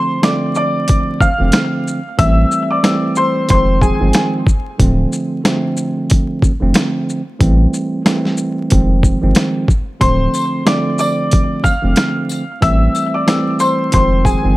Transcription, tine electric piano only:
Already playing: D3 F3 A3 C4
0.22 D3 F3 A3 C4
1.38 D3 F3 A3 C4
2.17 E3 G3 A3 C4
2.83 E3 G3 A3 C4
3.48 D#3 F3 G#3 C4
3.99 D#3 F3 G#3 C4
4.78 D3 F3 A3 C4
5.44 D3 F3 A3 C4
6.60 D3 F3 A3 C4
7.39 E3 G3 A3 C4
8.05 E3 G3 A3 C4
8.70 D#3 F3 G#3 C4
9.21 D#3 F3 G#3 C4
10.00 D3 F3 A3 C4
10.65 D3 F3 A3 C4
11.82 D3 F3 A3 C4
12.61 E3 G3 A3 C4
13.26 E3 G3 A3 C4
13.91 D#3 F3 G#3 C4
14.43 D#3 F3 G#3 C4

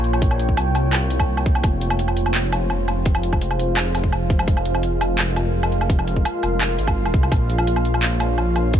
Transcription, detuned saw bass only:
Already playing: A#1
0.57 C2
1.64 F1
2.70 F1
3.41 F1
4.48 F1
5.54 F1
6.43 F1
6.79 G#1
7.14 C2
7.32 A#1
8.38 A#1

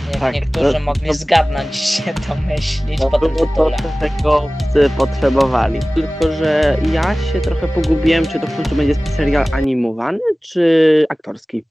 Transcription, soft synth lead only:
1.36 D#5
2.98 A#5
3.53 G5
4.33 F5
4.60 D#5
7.04 A#4
7.58 C5
8.27 F5
8.67 D#5
9.47 C5

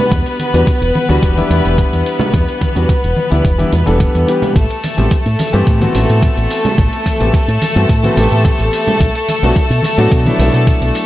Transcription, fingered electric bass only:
0.12 E2
0.54 E2
0.81 E1
1.09 D2
1.23 E1
1.50 E2
1.65 E1
1.93 E2
2.34 E2
2.76 E2
3.04 E1
3.32 D2
3.45 E1
3.73 E2
3.87 E1
4.15 E2
4.56 A1
4.98 A1
5.26 A2
5.53 G2
5.67 A2
5.95 A1
6.09 A2
6.37 A1
6.78 A1
7.20 A1
7.48 A2
7.76 G2
7.89 A2
8.17 A1
8.32 A2
8.59 A1
9.00 B1
9.43 B1
9.70 B2
9.98 A2
10.11 B2
10.39 B1
10.53 B2
10.81 B1

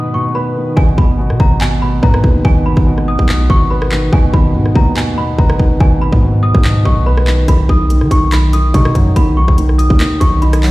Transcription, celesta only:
Already playing: D#6
0.14 C#6
0.35 B5
0.77 G#5
0.98 B5
1.40 A#5
1.61 G#5
1.82 B5
2.03 A#5
2.45 G#5
2.66 B5
3.08 D#6
3.50 C#6
3.70 B5
4.13 G#5
4.33 B5
4.76 A#5
4.97 G#5
5.18 B5
5.38 A#5
5.80 G#5
6.02 B5
6.43 D#6
6.86 C#6
7.06 B5
7.49 B5
7.70 D#6
8.11 C#6
8.32 B5
8.53 D#6
8.74 C#6
9.16 B5
9.37 C#6
9.78 D#6
10.20 C#6
10.42 B5

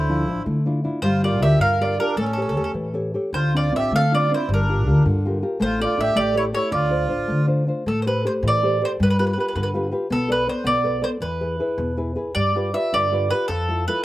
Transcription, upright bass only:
Already playing: D2
0.28 A1
0.46 D3
1.02 G1
1.41 D2
1.60 G2
2.16 A1
2.55 E2
2.74 A2
3.33 D2
3.73 A1
3.91 D3
4.49 G1
4.87 D2
5.05 G2
5.61 A1
5.98 A1
6.16 A1
6.72 D2
7.10 A1
7.30 D3
7.86 A2
8.43 A2
9.00 G2
9.55 G2
10.11 B1
10.65 B1
11.20 E2
11.78 E2
12.36 G2
12.93 G2
13.49 F2

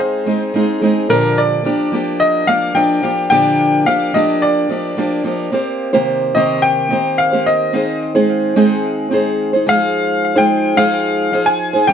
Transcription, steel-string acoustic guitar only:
Already playing: G#3 C4 D#4 G#4
0.26 G#3 C4 D#4 G#4
0.54 G#3 C4 D#4 G#4
0.81 G#3 C4 D#4 G#4
1.09 A#2 D3 F3 A#3 D4 G4
1.64 F3 A#3 D4 G4
1.92 F3 A#3 D4 G4
2.47 F3 A#3 D4 G4
2.74 F3 A#3 D4 G4
3.02 F3 A#3 D4 G4
3.30 A#2 D3 F3 A#3 D4 G4
3.85 F3 A#3 D4 G4
4.13 F3 A#3 D4 G4
4.69 F3 A#3 D4 G4
4.97 F3 A#3 D4 G4
5.24 F3 A#3 D4 G4
5.52 A#3 C4 G4 C5
5.93 C3 D#3 A#3 C4 G4 C5
6.35 C3 D#3 A#3 C4 G4 C5
6.90 A#3 C4 G4 C5
7.32 A#3 C4 G4 C5
7.73 C4 D#4 G#4 C5
8.15 G#3 C4 D#4 G#4 C5
8.56 G#3 C4 D#4 G#4 C5
9.11 C4 D#4 G#4 C5
9.53 D#4 G#4 C5
9.66 F3 G#3 D#4 G#4 C5
10.35 F3 G#3 D#4 G#4 C5
10.76 F3 G#3 D#4 G#4 C5
11.32 F3 D#4 G#4 C5
11.73 D#4 G#4 C5
11.88 G2 F3 G3 A#3 D4 G4

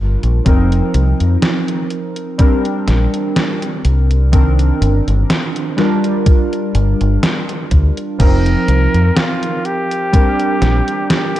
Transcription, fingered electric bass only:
Already playing: G1
0.23 A#1
0.46 F1
0.94 C2
1.20 F2
2.88 A#1
3.85 C2
4.81 G1
5.07 G1
6.75 G1
7.01 G1
7.71 D2
8.20 F1
8.68 C2
8.94 F2
10.62 A#1

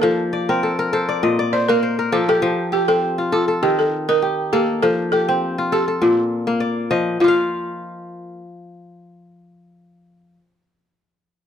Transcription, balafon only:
0.02 A4
1.53 D5
1.69 A#4
2.13 F4
2.29 A4
2.73 G4
2.88 A4
3.33 F4
3.63 G4
3.79 A4
4.09 A#4
4.53 G4
4.82 A4
5.12 A4
5.73 G4
6.03 F4
7.21 F4

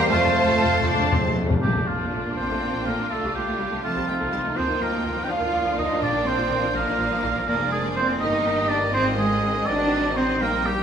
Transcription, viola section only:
0.10 A3 F4
0.85 D4
1.12 C4
1.38 A3
1.64 A#3 D4
1.76 A3
1.88 A#3
2.01 A#3
2.12 A3
2.25 A#3
2.37 A#3
2.50 A3
2.62 A#3
2.74 A#3
2.87 A3
3.00 A#3
3.12 A3
3.25 G3
3.36 A3
3.48 A3
3.60 G3
3.72 A3
3.83 A3 C4
3.96 G3
4.08 A3
4.19 A3
4.32 G3
4.44 A3
4.55 F3 A#3
4.69 D#3
4.80 F3
4.92 F3
5.03 D#3
5.16 F3
5.27 F3
5.40 D#3
5.52 F3
5.64 F3
5.77 D#3
5.90 F3
6.01 F3
6.14 D#3
6.26 F3
6.38 F3
6.49 D#3
6.62 F3
6.74 F3
6.86 D#3
6.98 F3
7.10 F3
7.23 D#3
7.35 F3
7.47 F3 A#3
8.20 D#3
8.94 G#3
9.67 F#3
10.41 G3

